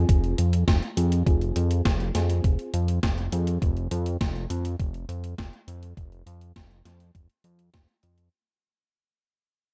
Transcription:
Already playing: C4 F4 G#4
0.09 F1, kick, closed hi-hat
0.24 closed hi-hat
0.38 F2, closed hi-hat
0.53 closed hi-hat
0.68 F1, kick, snare, closed hi-hat
0.82 closed hi-hat
0.97 F2 C4 F4 G#4, closed hi-hat
1.12 closed hi-hat
1.26 F1 C4 F4 G#4, kick, closed hi-hat
1.41 closed hi-hat
1.56 F2, closed hi-hat
1.71 closed hi-hat
1.85 F1, kick, snare, closed hi-hat
2.00 closed hi-hat
2.15 F2 C4 F4 G#4, snare, closed hi-hat
2.30 closed hi-hat
2.44 F1, kick, closed hi-hat
2.59 closed hi-hat
2.74 F2, closed hi-hat
2.88 closed hi-hat
3.03 F1, kick, snare, closed hi-hat
3.18 closed hi-hat
3.32 F2 C4 F4 G#4, closed hi-hat
3.47 closed hi-hat
3.62 F1, kick, closed hi-hat
3.77 closed hi-hat
3.91 F2, closed hi-hat
4.06 closed hi-hat
4.21 F1, kick, snare, closed hi-hat
4.36 closed hi-hat
4.50 F2, closed hi-hat
4.65 closed hi-hat
4.80 F1, kick, closed hi-hat
4.94 closed hi-hat
5.09 F2, closed hi-hat
5.24 closed hi-hat
5.38 F1, kick, snare, closed hi-hat
5.53 closed hi-hat
5.68 F2, closed hi-hat
5.83 closed hi-hat
5.97 F1, kick, closed hi-hat
6.12 closed hi-hat
6.26 F2, closed hi-hat
6.41 closed hi-hat
6.56 F1, kick, snare, closed hi-hat
6.71 closed hi-hat
6.85 F2, snare, closed hi-hat
7.00 closed hi-hat
7.15 F1, kick, closed hi-hat
7.30 closed hi-hat
7.44 F2, closed hi-hat
7.59 closed hi-hat
7.74 F1, kick, snare, closed hi-hat
7.88 closed hi-hat
8.03 F2, closed hi-hat
8.18 closed hi-hat

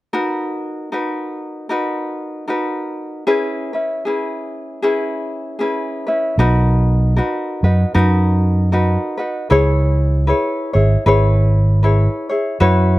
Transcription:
0.13 D#4 F#4 A#4 B4
0.92 D#4 F#4 A#4 B4
1.69 D#4 F#4 A#4 B4
2.48 D#4 F#4 A#4 B4
3.27 C#4 E4 G#4 B4
3.73 C#4 E4 B4
4.05 C#4 E4 G#4 B4
4.82 C#4 E4 G#4 B4
5.59 C#4 E4 G#4 B4
6.07 C#4 E4 B4
6.38 B1 D#4 F#4 A#4 B4
7.16 D#4 F#4 A#4 B4
7.63 F#2 D#4 F#4 B4
7.94 F#2 D#4 F#4 A#4 B4
8.72 D#4 F#4 A#4 B4
9.17 D#4 F#4 B4
9.50 C#2 E4 G#4 B4 C#5
10.27 E4 G#4 B4 C#5
10.73 G#1 E4 G#4 C#5
11.06 G#1 E4 G#4 B4 C#5
11.83 E4 G#4 B4 C#5
12.29 E4 G#4 C#5
12.60 F#2 E4 F#4 B4 C#5

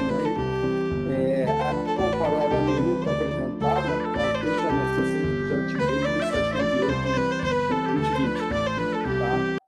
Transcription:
0.00 C5
0.10 F3 A3 D4 B4
0.25 A4
0.36 C2 G4
0.62 E3 G3 C4
0.91 G1
1.16 E3 G3 C4
1.44 D2 A4
1.61 C5
1.71 F3 A3 D4 B4
1.87 A4
1.98 A1 D5
2.13 B4
2.25 F3 A3 D4 A4
2.39 A4
2.51 C2 G4
2.68 C5
2.78 E3 G3 C4 B4
3.02 C5
3.06 D2 D5
3.32 F3 A3 D4
3.60 D2 A4
3.76 C5
3.88 F3 A3 D4 B4
4.00 D5
4.04 A4
4.14 A1 D5
4.24 E5
4.31 C5 D5
4.41 F3 A3 D4 B4
4.58 A4
4.69 C2 G4
4.96 E3 G3 C4
5.24 G1
5.52 E3 G3 C4
5.75 D2 B4 D5
5.80 B4
5.87 C5
6.02 F3 D5 E5
6.07 A3 D4 D5
6.20 E5 G5
6.32 A1 D5
6.52 C5 E5
6.56 C5
6.60 F3 A3 D4 D5
6.83 B4
6.88 C2 C5
7.05 C5
7.13 E3 G3 C4 B4 D5
7.18 B4
7.31 C5
7.39 G1 D5
7.44 C5
7.50 B4
7.69 E3 G3 C4 A4
7.86 G4
7.96 D2 A4
8.00 A4
8.13 C5
8.23 F3 A3 D4 B4
8.36 D5
8.40 A4
8.50 A1 D5
8.67 C5
8.77 F3 A3 D4 B4
8.93 A4
9.01 G4 B4
9.05 C2 G4
9.32 E3 G3 C4

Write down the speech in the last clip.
né, é, comparar a minuta apresentada ao texto da MSC6 do projeto de lei 1798-2020, tá?